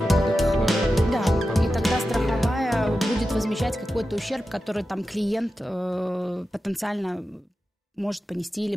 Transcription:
Already playing: analog synth pad E3 G3 G4
0.10 analog synth bass E1, synth arpeggio sound E3, analog synth pad A3, fm electric piano E4 G4 B4, soft synth lead D5, kick, closed hi-hat
0.25 synth arpeggio sound B3
0.39 analog synth bass E1, synth arpeggio sound E3, fm electric piano E4 G4 B4, closed hi-hat
0.54 analog synth bass E1, synth arpeggio sound G4
0.68 synth arpeggio sound E3, fm electric piano E4 G4 B4, soft synth lead C5, snare, closed hi-hat
0.83 analog synth bass E1, soft synth lead B4, synth arpeggio sound E5
0.97 analog synth bass E1, synth arpeggio sound E3, fm electric piano E4 G4 B4, soft synth lead A4, kick, closed hi-hat
1.12 synth arpeggio sound B5
1.27 analog synth bass E1, synth arpeggio sound E3, fm electric piano E4 G4 B4, kick, closed hi-hat
1.41 synth arpeggio sound G6
1.56 analog synth bass E1, synth arpeggio sound E3, fm electric piano E4 G4 B4, kick, closed hi-hat
1.70 analog synth bass E1, synth arpeggio sound B3
1.85 analog synth bass E1, fm electric piano E4 G4 B4, snare, closed hi-hat
1.99 synth arpeggio sound G4
2.14 analog synth bass A1, analog synth pad C3 C4 E4, synth arpeggio sound A3, fm electric piano C4 A4 B4, closed hi-hat
2.28 synth arpeggio sound A5
2.43 synth arpeggio sound A3, kick, closed hi-hat
2.58 synth arpeggio sound C4
2.72 analog synth bass A1, synth arpeggio sound A3, fm electric piano C4 A4 B4, closed hi-hat
2.87 analog synth bass A1, synth arpeggio sound B4
3.01 synth arpeggio sound A3, fm electric piano C4 A4 B4, snare, closed hi-hat
3.16 analog synth bass A1, synth arpeggio sound A5
3.30 analog synth bass A1, synth arpeggio sound A3, fm electric piano C4 A4 D5, soft synth lead A4, closed hi-hat
3.45 synth arpeggio sound C6
3.59 analog synth bass A1, synth arpeggio sound A3, fm electric piano C4 A4 B4, soft synth lead C5, kick, closed hi-hat
3.74 synth arpeggio sound B6
3.88 analog synth bass A1, synth arpeggio sound A3, fm electric piano C4 A4 B4, kick, closed hi-hat
4.03 analog synth bass A1, synth arpeggio sound C4
4.18 analog synth bass A1, fm electric piano C4 A4 B4, soft synth lead E5, snare, closed hi-hat
4.32 synth arpeggio sound B4
4.40 soft synth lead D5
4.47 analog synth bass A1, synth arpeggio sound A3, fm electric piano C4 A4 B4, soft synth lead C5, closed hi-hat
4.61 synth arpeggio sound A5
4.76 analog synth bass A1, synth arpeggio sound A3, fm electric piano C4 A4 B4, kick, closed hi-hat
4.90 synth arpeggio sound C4
5.05 analog synth bass A1, synth arpeggio sound A3, fm electric piano C4 A4 B4, closed hi-hat
5.20 analog synth bass A1, synth arpeggio sound B4
5.34 synth arpeggio sound A3, fm electric piano C4 A4 B4, snare, closed hi-hat
5.49 analog synth bass A1, synth arpeggio sound A5
5.63 analog synth bass A1, synth arpeggio sound A3, fm electric piano C4 A4 B4, kick, closed hi-hat
5.78 synth arpeggio sound C6
5.92 analog synth bass A1, synth arpeggio sound A3, fm electric piano C4 A4 D5, kick, snare, closed hi-hat
6.07 synth arpeggio sound B6, snare
6.21 analog synth bass A1, synth arpeggio sound A3, fm electric piano C4 A4 B4, snare, closed hi-hat
6.36 analog synth bass A1, synth arpeggio sound C4, snare
6.51 analog synth bass A1, fm electric piano C4 A4 B4, closed hi-hat
6.65 synth arpeggio sound B4, snare
6.80 analog synth bass A1, synth arpeggio sound A3, fm electric piano C4 A4 B4, snare, closed hi-hat
6.94 synth arpeggio sound A5, snare

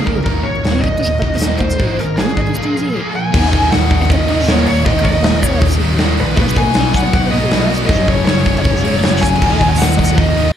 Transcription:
Already playing: tonewheel organ C#4 G#4 D#5
0.06 picked electric bass D2, distorted electric guitar C#3 G#3, lead electric guitar A#4, kick
0.25 picked electric bass D#1, distorted electric guitar D#2 A#2 D#3, tonewheel organ D#4 F#4 A#4, lead electric guitar A#4, kick, open hi-hat
0.43 picked electric bass A#1, distorted electric guitar D#2 A#2, lead electric guitar C#5
0.64 picked electric bass D#1, distorted electric guitar D#2 A#2, snare, open hi-hat
0.81 distorted electric guitar D#2 A#2, lead electric guitar D#5, kick
1.03 picked electric bass D#1, distorted electric guitar D#2 A#2, open hi-hat
1.22 picked electric bass D#1, distorted electric guitar D#2 A#2, kick
1.33 snare
1.39 picked electric bass D#1, distorted electric guitar D#2 A#2 D#3, snare, open hi-hat
1.43 distorted electric guitar A#2
1.59 picked electric bass D#1, distorted electric guitar D#2 A#2, lead electric guitar C5, kick
1.78 picked electric bass G#1, distorted electric guitar G#2 D#3 G#3, tonewheel organ G#3, kick, open hi-hat
1.98 distorted electric guitar G#2 D#3, lead electric guitar A#4
2.17 picked electric bass G#1, distorted electric guitar G#2 D#3, lead electric guitar G#4, snare, open hi-hat
2.37 picked electric bass G#1, distorted electric guitar G#2 D#3, kick
2.55 distorted electric guitar A#2 F3 A#3, tonewheel organ A#3 F4
2.74 distorted electric guitar A#2 F3
2.93 distorted electric guitar A#2 F3 A#3
3.14 distorted electric guitar A#2 F3, lead electric guitar G#5
3.32 picked electric bass D#1, distorted electric guitar D#2 A#2 D#3, tonewheel organ D#4 A#4 F#5, kick, crash
3.53 picked electric bass D#1, kick, open hi-hat
3.71 picked electric bass D#1, lead electric guitar F#5, snare, open hi-hat
3.90 picked electric bass D#1, kick, open hi-hat
4.10 picked electric bass D#1, lead electric guitar D#5, kick, open hi-hat
4.29 picked electric bass D#1, distorted electric guitar D#2 A#2 D#3, open hi-hat
4.48 picked electric bass D#1, distorted electric guitar D#2 A#2 D#3, lead electric guitar C#5, snare, open hi-hat
4.66 picked electric bass D#1, lead electric guitar C#5, open hi-hat
4.86 picked electric bass D#1, distorted electric guitar D#2 A#2 D#3, lead electric guitar D#5, kick, open hi-hat
5.04 picked electric bass D#1, lead electric guitar D#5, kick, open hi-hat
5.24 picked electric bass D#1, snare, open hi-hat
5.43 picked electric bass D#1, lead electric guitar C#5, kick, open hi-hat
5.61 picked electric bass D#1, kick, open hi-hat
5.80 picked electric bass D#1, distorted electric guitar D#2 A#2 D#3, open hi-hat
5.98 picked electric bass D#1, distorted electric guitar D#2 A#2 D#3, snare, open hi-hat
6.17 picked electric bass A#1, lead electric guitar B4, open hi-hat
6.36 picked electric bass B1, distorted electric guitar B2 F#3 B3, tonewheel organ B3 F#4 C#5, kick, open hi-hat
6.41 lead electric guitar B4
6.56 picked electric bass B1, lead electric guitar G#5, kick, open hi-hat
6.74 picked electric bass B1, snare, open hi-hat
6.94 picked electric bass B1, lead electric guitar F#5, kick, open hi-hat
7.13 picked electric bass B1, lead electric guitar F#5, kick, open hi-hat
7.30 picked electric bass B1, distorted electric guitar B2 F#3 B3, lead electric guitar D#5, open hi-hat
7.50 picked electric bass B1, distorted electric guitar B2 F#3 B3, snare, open hi-hat
7.70 picked electric bass B1, open hi-hat
7.86 picked electric bass F#1, distorted electric guitar F#2 C#3, tonewheel organ F#3 C#4 G#4, lead electric guitar D#5, kick, open hi-hat
7.91 distorted electric guitar F#3
8.08 picked electric bass F#1, lead electric guitar C#5, kick, open hi-hat
8.25 lead electric guitar C#5, snare, open hi-hat
8.29 picked electric bass F#1
8.45 picked electric bass F#1, kick, open hi-hat
8.64 picked electric bass F#1, kick, open hi-hat
8.84 picked electric bass F#1, distorted electric guitar F#2 C#3 F#3, open hi-hat
9.03 picked electric bass F#1, distorted electric guitar F#2 C#3 F#3, snare, open hi-hat
9.21 picked electric bass F#1, lead electric guitar G#5, kick, open hi-hat
9.40 picked electric bass D#1, distorted electric guitar D#2 A#2 D#3, tonewheel organ A#4 F#5, kick, crash
9.44 tonewheel organ D#4
9.61 picked electric bass D#1, kick, open hi-hat
9.78 picked electric bass D#1, lead electric guitar F#5, snare, open hi-hat
9.99 picked electric bass D#1, kick, open hi-hat
10.18 picked electric bass D#1, lead electric guitar D#5, kick, open hi-hat
10.35 picked electric bass D#1, distorted electric guitar D#2 A#2 D#3, open hi-hat

